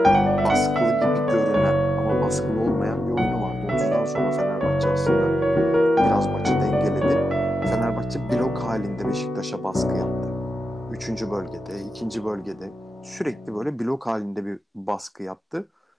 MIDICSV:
0, 0, Header, 1, 2, 480
1, 0, Start_track
1, 0, Key_signature, 2, "minor"
1, 0, Tempo, 454545
1, 54, Time_signature, 3, 2, 24, 8
1, 540, Tempo, 512821
1, 1020, Tempo, 541028
1, 2940, Tempo, 502934
1, 3900, Tempo, 451807
1, 5820, Tempo, 478088
1, 6300, Tempo, 548948
1, 6780, Tempo, 603015
1, 7260, Tempo, 708383
1, 8700, Tempo, 647948
1, 10140, Tempo, 678733
1, 11548, End_track
2, 0, Start_track
2, 0, Title_t, "Grand piano"
2, 0, Program_c, 0, 0
2, 51, Note_on_c, 0, 79, 118
2, 66, Note_on_c, 0, 31, 75
2, 154, Note_on_c, 0, 78, 84
2, 164, Note_off_c, 0, 79, 0
2, 246, Control_c, 0, 64, 127
2, 277, Note_off_c, 0, 78, 0
2, 278, Note_on_c, 0, 74, 72
2, 401, Note_on_c, 0, 76, 83
2, 405, Note_off_c, 0, 74, 0
2, 526, Note_on_c, 0, 78, 105
2, 531, Note_off_c, 0, 31, 0
2, 536, Note_off_c, 0, 76, 0
2, 549, Note_on_c, 0, 59, 55
2, 551, Control_c, 0, 64, 0
2, 552, Note_on_c, 0, 62, 56
2, 553, Note_on_c, 0, 50, 49
2, 770, Note_on_c, 0, 76, 95
2, 775, Note_off_c, 0, 78, 0
2, 987, Note_off_c, 0, 59, 0
2, 988, Note_off_c, 0, 62, 0
2, 989, Note_off_c, 0, 50, 0
2, 1012, Note_on_c, 0, 74, 88
2, 1015, Note_off_c, 0, 76, 0
2, 1030, Note_on_c, 0, 50, 62
2, 1033, Note_on_c, 0, 62, 63
2, 1035, Note_on_c, 0, 59, 62
2, 1244, Note_off_c, 0, 74, 0
2, 1247, Note_on_c, 0, 73, 84
2, 1450, Note_off_c, 0, 50, 0
2, 1451, Note_off_c, 0, 62, 0
2, 1452, Note_off_c, 0, 59, 0
2, 1466, Note_off_c, 0, 73, 0
2, 1479, Note_on_c, 0, 73, 97
2, 1498, Note_on_c, 0, 30, 62
2, 1695, Control_c, 0, 64, 127
2, 1961, Note_off_c, 0, 30, 0
2, 1966, Note_off_c, 0, 73, 0
2, 1969, Note_on_c, 0, 71, 58
2, 1985, Note_on_c, 0, 50, 44
2, 1987, Note_on_c, 0, 59, 38
2, 1991, Note_on_c, 0, 66, 45
2, 2433, Note_off_c, 0, 50, 0
2, 2434, Note_off_c, 0, 59, 0
2, 2436, Note_off_c, 0, 66, 0
2, 2460, Note_off_c, 0, 71, 0
2, 2467, Control_c, 0, 64, 0
2, 2473, Note_on_c, 0, 49, 36
2, 2477, Note_on_c, 0, 30, 54
2, 2478, Note_on_c, 0, 58, 42
2, 2485, Note_on_c, 0, 66, 39
2, 2681, Control_c, 0, 64, 127
2, 2911, Note_off_c, 0, 49, 0
2, 2914, Note_off_c, 0, 58, 0
2, 2917, Note_off_c, 0, 66, 0
2, 2927, Note_on_c, 0, 78, 88
2, 2934, Note_off_c, 0, 30, 0
2, 2946, Note_on_c, 0, 35, 56
2, 2948, Control_c, 0, 64, 0
2, 3155, Control_c, 0, 64, 127
2, 3414, Note_off_c, 0, 35, 0
2, 3418, Note_off_c, 0, 78, 0
2, 3418, Note_on_c, 0, 76, 82
2, 3440, Control_c, 0, 64, 0
2, 3441, Note_on_c, 0, 59, 38
2, 3442, Note_on_c, 0, 50, 44
2, 3446, Note_on_c, 0, 66, 43
2, 3532, Note_on_c, 0, 73, 60
2, 3543, Note_off_c, 0, 76, 0
2, 3633, Note_on_c, 0, 74, 70
2, 3659, Note_off_c, 0, 73, 0
2, 3859, Note_on_c, 0, 76, 75
2, 3870, Note_off_c, 0, 50, 0
2, 3870, Note_off_c, 0, 59, 0
2, 3871, Note_off_c, 0, 66, 0
2, 3883, Note_off_c, 0, 74, 0
2, 3884, Note_on_c, 0, 50, 47
2, 3885, Note_on_c, 0, 59, 51
2, 3886, Note_on_c, 0, 66, 51
2, 4102, Note_on_c, 0, 74, 71
2, 4123, Note_off_c, 0, 76, 0
2, 4327, Note_off_c, 0, 50, 0
2, 4328, Note_off_c, 0, 59, 0
2, 4328, Note_off_c, 0, 66, 0
2, 4340, Note_on_c, 0, 73, 81
2, 4356, Note_off_c, 0, 74, 0
2, 4362, Note_on_c, 0, 30, 59
2, 4576, Note_on_c, 0, 71, 69
2, 4582, Control_c, 0, 64, 127
2, 4591, Note_off_c, 0, 73, 0
2, 4824, Note_on_c, 0, 70, 81
2, 4833, Note_off_c, 0, 30, 0
2, 4839, Note_off_c, 0, 71, 0
2, 4842, Note_on_c, 0, 52, 47
2, 4846, Note_on_c, 0, 58, 48
2, 4853, Note_on_c, 0, 66, 51
2, 5205, Note_on_c, 0, 73, 80
2, 5214, Note_off_c, 0, 70, 0
2, 5300, Note_off_c, 0, 52, 0
2, 5302, Note_off_c, 0, 58, 0
2, 5306, Note_off_c, 0, 66, 0
2, 5352, Note_on_c, 0, 58, 58
2, 5353, Note_on_c, 0, 52, 56
2, 5359, Note_on_c, 0, 66, 61
2, 5364, Control_c, 0, 64, 0
2, 5542, Note_on_c, 0, 70, 84
2, 5574, Note_off_c, 0, 73, 0
2, 5778, Note_off_c, 0, 58, 0
2, 5779, Note_off_c, 0, 52, 0
2, 5782, Note_off_c, 0, 66, 0
2, 5789, Note_on_c, 0, 79, 100
2, 5797, Note_off_c, 0, 70, 0
2, 5811, Note_on_c, 0, 50, 47
2, 5814, Note_on_c, 0, 31, 67
2, 5816, Note_on_c, 0, 59, 47
2, 5825, Note_on_c, 0, 62, 51
2, 6001, Control_c, 0, 64, 127
2, 6256, Note_off_c, 0, 50, 0
2, 6258, Note_off_c, 0, 59, 0
2, 6263, Note_off_c, 0, 62, 0
2, 6269, Note_on_c, 0, 78, 86
2, 6283, Note_off_c, 0, 31, 0
2, 6285, Note_on_c, 0, 30, 64
2, 6285, Note_on_c, 0, 50, 47
2, 6286, Note_off_c, 0, 79, 0
2, 6299, Note_on_c, 0, 59, 46
2, 6300, Note_on_c, 0, 66, 46
2, 6307, Control_c, 0, 64, 0
2, 6518, Note_on_c, 0, 74, 71
2, 6519, Control_c, 0, 64, 127
2, 6522, Note_off_c, 0, 78, 0
2, 6737, Note_off_c, 0, 50, 0
2, 6744, Note_off_c, 0, 59, 0
2, 6744, Note_off_c, 0, 66, 0
2, 6758, Note_off_c, 0, 30, 0
2, 6768, Note_on_c, 0, 73, 85
2, 6770, Note_off_c, 0, 74, 0
2, 6783, Note_on_c, 0, 30, 58
2, 6790, Control_c, 0, 64, 0
2, 6791, Note_on_c, 0, 49, 45
2, 6793, Note_on_c, 0, 58, 46
2, 6797, Note_on_c, 0, 66, 42
2, 6884, Note_on_c, 0, 74, 59
2, 6888, Note_off_c, 0, 73, 0
2, 6973, Control_c, 0, 64, 127
2, 7004, Note_on_c, 0, 76, 77
2, 7007, Note_off_c, 0, 74, 0
2, 7233, Note_off_c, 0, 49, 0
2, 7234, Note_off_c, 0, 58, 0
2, 7237, Note_off_c, 0, 66, 0
2, 7240, Note_off_c, 0, 76, 0
2, 7247, Note_off_c, 0, 30, 0
2, 7252, Note_on_c, 0, 76, 79
2, 7267, Note_on_c, 0, 35, 52
2, 7272, Control_c, 0, 64, 0
2, 7455, Control_c, 0, 64, 127
2, 7709, Note_on_c, 0, 74, 52
2, 7716, Note_off_c, 0, 35, 0
2, 7723, Note_off_c, 0, 76, 0
2, 7723, Note_on_c, 0, 50, 33
2, 7728, Note_on_c, 0, 59, 35
2, 7733, Note_on_c, 0, 66, 43
2, 8185, Note_off_c, 0, 50, 0
2, 8187, Note_off_c, 0, 59, 0
2, 8190, Note_off_c, 0, 66, 0
2, 8205, Note_off_c, 0, 74, 0
2, 8208, Note_on_c, 0, 50, 42
2, 8218, Note_on_c, 0, 59, 43
2, 8218, Note_on_c, 0, 66, 48
2, 8228, Control_c, 0, 64, 0
2, 8671, Note_off_c, 0, 50, 0
2, 8675, Note_off_c, 0, 59, 0
2, 8675, Note_off_c, 0, 66, 0
2, 8694, Note_on_c, 0, 35, 50
2, 8696, Note_on_c, 0, 42, 42
2, 8697, Note_on_c, 0, 54, 46
2, 8697, Note_on_c, 0, 62, 41
2, 8698, Note_on_c, 0, 59, 40
2, 8704, Note_on_c, 0, 66, 41
2, 8865, Control_c, 0, 64, 127
2, 11548, Note_off_c, 0, 35, 0
2, 11548, Note_off_c, 0, 42, 0
2, 11548, Note_off_c, 0, 54, 0
2, 11548, Note_off_c, 0, 59, 0
2, 11548, Note_off_c, 0, 62, 0
2, 11548, Note_off_c, 0, 66, 0
2, 11548, End_track
0, 0, End_of_file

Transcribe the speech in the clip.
e, baskılı gibi görünen ama baskılı olmayan bir oyunu vardı. 30'dan sonra Fenerbahçe aslında biraz maçı dengeledi. Fenerbahçe blok halinde Beşiktaş'a baskı yaptı. Üçüncü bölgede, ikinci bölgede sürekli böyle blok halinde bir baskı yaptı.